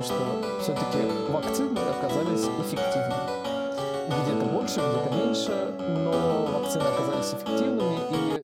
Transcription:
0.09 0.74 G2 medium
0.09 0.26 B3 medium
0.09 0.30 G4 medium
0.09 0.74 E5 medium
0.26 0.42 A3 medium
0.43 0.59 G3 medium
0.43 0.63 B4 medium
0.59 0.75 F#3 medium
0.76 0.92 B2 medium
0.76 1.41 F#3 medium
0.76 0.91 B4 medium
0.76 1.41 D5 medium
0.93 1.09 A2 medium
0.93 1.09 B4 medium
1.09 1.25 G2 medium
1.09 1.30 A4 medium
1.26 2.06 F#2 medium
1.43 1.63 A3 medium
1.43 1.63 G4 medium
1.43 1.63 C#5 medium
1.76 2.73 B3 medium
1.76 1.92 F#4 medium
1.76 1.97 D5 medium
1.93 2.09 F#4 medium
2.09 2.25 G2 medium
2.09 2.30 E4 medium
2.09 2.74 E5 medium
2.26 2.42 A2 medium
2.43 2.59 B2 medium
2.43 2.64 G4 medium
2.60 2.76 G2 medium
2.76 3.42 F#2 medium
2.76 2.97 C#4 medium
2.76 2.97 A#4 medium
2.76 2.83 F#5 medium
2.84 2.91 G5 medium
2.92 4.08 F#5 medium
3.11 3.31 D4 medium
3.11 3.26 F#4 medium
3.28 3.43 B4 medium
3.45 3.65 A#2 medium
3.45 4.09 C#4 medium
3.45 3.65 A#4 medium
3.78 3.98 C#3 medium
3.78 3.94 G4 medium
3.94 4.10 F#4 medium
4.11 4.27 B2 medium
4.11 4.76 B3 medium
4.11 4.76 D4 medium
4.11 4.76 F#5 medium
4.27 4.44 A2 medium
4.45 4.61 G2 soft
4.61 4.78 F#2 medium
4.78 4.95 D3 medium
4.78 4.99 D4 medium
4.78 6.09 F#4 medium
4.78 5.44 D5 medium
4.95 5.11 B2 medium
5.12 5.33 A2 soft
5.12 6.10 C#4 medium
5.46 5.67 G2 medium
5.46 6.76 E5 soft
5.79 5.95 F#2 medium
5.96 6.12 F#2 medium
6.13 6.33 E2 medium
6.13 6.29 B3 medium
6.13 6.78 G4 medium
6.30 6.46 A3 medium
6.46 6.67 G2 medium
6.46 6.63 B3 soft
6.63 6.79 C#4 medium
6.80 7.01 B2 medium
6.80 6.96 D4 medium
6.80 8.10 F#4 medium
6.80 6.87 D5 medium
6.87 6.94 C#5 medium
6.93 7.13 E4 medium
6.93 8.10 D5 medium
7.13 7.33 G2 soft
7.13 7.34 D4 medium
7.46 7.67 A2 medium
7.46 7.67 C#4 medium
7.80 8.01 B2 medium
7.80 7.96 B3 medium
7.97 8.13 B3 medium
8.13 8.34 C#3 medium
8.13 8.34 A#3 medium
8.13 8.30 A#4 medium
8.13 8.36 C#5 medium
8.31 8.36 G#4 medium

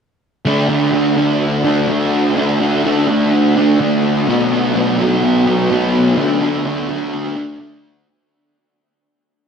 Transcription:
0.45 0.91 D3 loud
0.45 0.70 A3 loud
0.45 0.68 D4 loud
0.69 0.93 A3 medium
0.69 0.94 D4 medium
0.92 1.87 D3 medium
0.92 1.18 A3 medium
0.92 1.16 D4 medium
1.16 1.65 A3 medium
1.16 1.63 D4 medium
1.64 1.89 A3 medium
1.64 1.89 D4 medium
1.88 2.34 D3 medium
1.88 2.36 A3 medium
1.88 2.37 D4 medium
2.35 2.83 D3 medium
2.35 2.62 A3 loud
2.35 2.59 D4 loud
2.60 2.85 A3 medium
2.60 2.85 D4 medium
2.84 3.31 D3 medium
2.84 3.09 A3 medium
2.84 3.06 D4 medium
3.07 3.58 A3 medium
3.07 3.55 D4 medium
3.56 3.80 A3 medium
3.56 3.80 D4 medium
3.79 4.25 D3 medium
3.79 4.28 A3 medium
3.79 4.26 D4 loud
4.28 4.73 B2 loud
4.28 4.53 F#3 medium
4.28 4.51 B3 medium
4.52 4.75 F#3 medium
4.52 4.75 B3 medium
4.74 5.22 B2 medium
4.74 5.01 F#3 medium
4.74 4.97 B3 medium
4.99 5.49 F#3 medium
4.99 5.46 B3 medium
5.47 5.71 F#3 medium
5.47 5.71 B3 medium
5.70 6.16 B2 medium
5.70 6.18 F#3 medium
5.70 6.17 B3 medium
6.17 6.63 D3 loud
6.17 6.42 A3 medium
6.17 6.40 D4 loud
6.41 6.65 A3 medium
6.41 6.66 D4 medium
6.65 7.12 D3 medium
6.65 6.89 A3 medium
6.65 6.87 D4 medium
6.88 7.37 A3 medium
6.88 7.35 D4 medium
7.36 7.59 A3 medium
7.36 7.60 D4 medium
7.59 8.05 D3 medium
7.59 8.06 A3 medium
7.59 8.06 D4 medium

